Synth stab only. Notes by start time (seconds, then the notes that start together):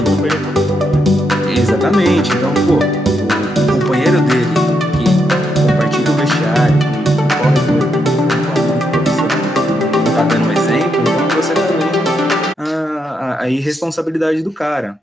0.06 G2 G3 D4 F#4 B4
0.56 G2 G3 D4 F#4 B4
0.69 G2 G3 D4 F#4 B4
1.06 G2 G3 D4 F#4 B4
1.56 G2 G3 D4 F#4 B4
2.06 G2 G3 D4 F#4 B4
2.56 G2 G3 D4 F#4 B4
2.68 G2 G3 D4 F#4 B4
3.06 G2 G3 D4 F#4 B4
3.56 D3 A3 E4 F#4 D5
4.06 D3 A3 E4 F#4 D5
4.56 D3 A3 E4 F#4 D5
4.68 D3 A3 E4 F#4 D5
5.06 D3 A3 E4 F#4 D5
5.56 D3 A3 E4 F#4 D5
6.06 D3 A3 E4 F#4 D5
6.56 D3 A3 E4 F#4 D5
6.68 D3 A3 E4 F#4 D5
7.06 D3 A3 E4 F#4 D5
7.43 D3 A3 E4 F#4 C5
7.56 C3 C4 E4 G4 D5
8.06 C3 C4 E4 G4 D5
8.56 C3 C4 E4 G4 D5
8.68 C3 C4 E4 G4 D5
9.06 C3 C4 E4 G4 D5
9.56 C3 C4 E4 G4 D5
9.68 C3 C4 E4 G4 D5
10.06 C3 C4 E4 G4 D5
10.56 C3 C4 E4 G4 D5
10.68 C3 C4 E4 G4 D5
11.06 C3 C4 E4 G4 D5
11.56 C3 C4 E4 G4 D5
11.68 C3 C4 E4 G4 D5
12.06 C3 C4 E4 G4 D5